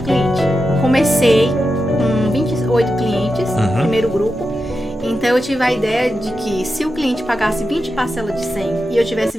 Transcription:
0.00 0.12 E1 medium
0.00 0.12 E2 medium
0.00 0.12 B2 medium
0.00 0.12 E3 medium
0.00 0.11 G3 medium
0.00 0.12 B3 medium
0.00 0.10 B4 medium
0.00 0.12 E5 medium
0.00 0.12 G5 medium
0.00 0.11 B5 medium
0.09 0.65 F#1 medium
0.09 0.68 F#2 medium
0.09 0.38 F#4 medium
0.09 0.38 B4 medium
0.09 0.38 C#5 medium
0.09 0.40 F#5 loud
0.38 0.69 C#3 medium
0.38 0.95 E4 medium
0.38 0.95 A#4 medium
0.38 0.95 C#5 medium
0.38 1.00 E5 loud
0.69 1.86 F#1 medium
0.69 1.86 F#2 medium
0.97 1.87 A#2 medium
0.97 1.27 D4 medium
0.97 1.29 D5 loud
1.27 1.88 F#3 medium
1.27 1.57 C#4 medium
1.27 1.55 C#5 medium
1.57 1.90 A#3 medium
1.57 1.88 C#4 medium
1.57 1.90 C#5 medium
1.88 3.76 B1 medium
1.88 2.52 B2 medium
1.88 3.11 D4 medium
1.88 3.11 F#4 medium
1.88 3.10 D5 medium
2.23 2.83 F#3 medium
2.53 3.14 B2 medium
2.82 3.47 F#3 medium
2.82 3.13 A4 medium
2.82 3.12 F#5 medium
3.13 3.78 B2 medium
3.13 3.76 F#4 medium
3.13 3.15 D5 medium
3.13 3.31 D5 medium
3.32 3.47 E5 medium
3.48 3.79 F#3 medium
3.48 3.77 F#5 medium
3.77 5.64 D3 soft
3.77 4.09 F#4 soft
3.77 4.08 C#5 medium
4.09 4.73 A3 soft
4.09 4.40 E4 soft
4.09 4.42 C#5 medium
4.39 4.71 F#4 medium
4.39 4.73 D5 medium
4.44 4.71 D4 soft
4.70 5.02 D4 soft
4.70 5.01 B4 medium
4.75 5.65 A3 soft
5.02 5.66 C#4 soft
5.02 5.64 F#4 soft
5.02 5.68 C#5 medium
5.64 7.41 D#3 medium
5.64 5.96 F#4 medium
5.64 5.97 D#5 medium
5.94 6.26 G4 soft
5.94 6.28 E5 medium
5.99 7.13 A3 soft
6.27 6.87 B3 soft
6.27 7.13 A4 medium
6.27 7.12 F#5 medium
6.59 7.43 D#4 soft
6.88 7.44 B3 soft
7.14 7.44 F#4 medium
7.14 7.45 D#5 medium
7.42 8.03 E3 medium
7.42 8.28 E5 medium
7.47 8.31 G4 medium
7.75 8.33 B3 soft
8.04 8.63 E3 soft
8.30 8.61 G4 medium
8.30 8.63 E5 medium
8.34 9.21 B3 soft
8.60 9.20 G4 medium
8.60 9.24 D5 medium
8.65 9.23 E3 soft
9.21 9.30 A2 medium
9.21 9.30 E4 medium
9.21 9.30 C#5 medium

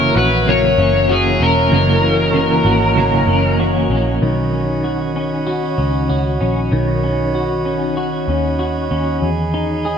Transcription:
0.00 0.12 F#1 loud
0.00 0.15 C#3 medium
0.00 0.16 E3 medium
0.00 1.71 E3 medium
0.00 0.17 A#3 medium
0.00 0.46 A#3 medium
0.00 0.13 C#4 medium
0.00 0.78 C#4 medium
0.00 0.16 F#4 medium
0.00 4.18 F#4 medium
0.00 0.15 A#4 loud
0.00 4.18 C#5 medium
0.00 1.70 E5 medium
0.00 4.18 A#5 medium
0.00 2.04 C#6 medium
0.14 0.75 A#1 medium
0.14 0.46 C#4 medium
0.14 1.09 F#4 medium
0.14 0.49 B4 loud
0.19 0.46 E3 soft
0.46 0.78 F#2 medium
0.46 0.78 C#3 medium
0.46 0.79 E3 medium
0.46 2.02 A#3 medium
0.46 0.78 A#3 medium
0.46 0.75 C#4 medium
0.46 1.12 C#5 loud
0.77 1.38 F#1 loud
0.77 1.10 A#3 medium
0.77 1.09 C#4 medium
0.77 1.41 C#4 medium
0.82 1.08 E3 soft
1.08 1.40 C#3 medium
1.08 1.41 E3 medium
1.08 1.41 A#3 medium
1.08 2.65 F#4 medium
1.08 1.42 G#4 medium
1.13 1.38 C#4 medium
1.39 1.70 E1 medium
1.39 1.72 A#3 medium
1.39 1.71 C#4 medium
1.39 2.34 C#4 medium
1.39 3.57 A#4 loud
1.45 1.71 E3 soft
1.71 2.62 F#1 medium
1.71 2.03 F#2 medium
1.71 2.03 C#3 medium
1.71 4.22 E3 medium
1.71 2.04 E3 medium
1.71 2.03 A#3 medium
1.71 2.00 C#4 medium
1.71 4.20 D#5 medium
2.03 2.34 E3 soft
2.03 2.96 A#3 medium
2.03 2.35 A#3 soft
2.31 2.65 C#3 medium
2.31 2.66 E3 medium
2.31 3.28 C#4 medium
2.31 4.36 C#6 medium
2.37 2.66 A#3 medium
2.37 2.62 C#4 medium
2.64 3.25 G#1 medium
2.64 2.98 A#3 medium
2.64 2.96 C#4 medium
2.64 3.59 F#4 medium
2.69 2.97 E3 medium
2.96 3.28 F#2 medium
2.96 3.28 C#3 medium
2.96 3.29 E3 medium
2.96 4.28 A#3 medium
2.96 3.28 A#3 medium
2.96 3.25 C#4 loud
3.27 3.87 F#1 medium
3.27 3.60 A#3 medium
3.27 3.90 C#4 medium
3.32 3.59 E3 medium
3.58 3.90 C#3 medium
3.58 3.91 E3 medium
3.58 3.91 A#3 medium
3.58 4.84 F#4 medium
3.63 3.88 C#4 medium
3.89 4.20 A#1 medium
3.89 4.23 A#3 medium
3.89 4.21 C#4 medium
3.89 4.53 C#4 medium
3.95 4.24 E3 soft
4.21 5.74 B1 medium
4.21 6.72 D#3 medium
4.21 9.18 F#4 medium
4.21 9.18 C#5 soft
4.21 9.97 D#5 soft
4.21 9.97 B5 medium
4.53 5.15 C#4 soft
4.84 5.45 F#4 soft
5.16 5.77 C#4 medium
5.47 6.08 F#4 medium
5.78 6.08 C#2 medium
5.78 6.40 C#4 soft
6.09 6.39 C#2 medium
6.09 7.34 F#4 medium
6.41 6.71 A#1 medium
6.41 7.02 C#4 soft
6.72 8.24 B1 medium
6.72 9.97 D#3 medium
7.03 7.64 C#4 medium
7.35 7.96 F#4 medium
7.65 8.27 C#4 medium
7.97 8.58 F#4 medium
8.28 8.88 D#2 medium
8.28 8.90 C#4 medium
8.59 9.28 F#4 medium
8.91 9.21 D#2 medium
8.91 9.28 C#4 medium
9.22 9.97 E2 medium
9.22 9.97 G#4 medium
9.22 9.97 G#5 medium
9.54 9.97 D#4 medium
9.85 9.97 G#4 medium

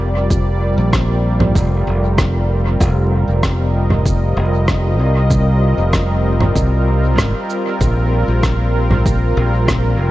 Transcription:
0.00 0.75 F1 medium
0.00 10.10 G3 medium
0.00 10.10 C4 medium
0.00 10.10 F4 medium
0.00 10.10 A#4 medium
0.00 2.81 D5 medium
0.30 kick loud
0.30 shaker medium
0.78 1.53 A#1 medium
0.93 kick loud
0.93 cross-stick medium
0.93 shaker medium
1.40 low conga medium
1.55 1.83 F1 loud
1.55 kick loud
1.55 shaker medium
1.87 2.78 F1 medium
2.18 kick loud
2.18 cross-stick medium
2.18 shaker medium
2.80 3.25 F1 loud
2.80 kick loud
2.80 shaker medium
3.28 4.34 F1 medium
3.43 kick loud
3.43 cross-stick medium
3.43 shaker medium
3.59 7.81 D#5 medium
3.90 low conga medium
4.06 kick loud
4.06 shaker medium
4.37 4.99 F1 loud
4.68 kick loud
4.68 cross-stick medium
4.68 shaker medium
4.99 5.75 C2 medium
5.30 kick loud
5.30 shaker soft
5.78 6.53 F1 medium
5.93 kick loud
5.93 cross-stick medium
5.93 shaker soft
6.41 low conga medium
6.56 7.18 C2 loud
6.56 kick loud
6.56 shaker medium
7.18 7.32 G#1 medium
7.18 kick loud
7.18 cross-stick medium
7.18 shaker medium
7.50 shaker soft
7.81 8.25 A#1 loud
7.81 kick loud
7.81 shaker soft
8.28 9.34 A#1 medium
8.43 kick loud
8.43 cross-stick medium
8.43 shaker soft
8.91 low conga medium
9.06 kick loud
9.06 shaker medium
9.37 9.99 A#1 loud
9.68 kick loud
9.68 cross-stick medium
9.68 shaker medium
9.99 10.10 F1 medium
10.05 10.10 D5 medium

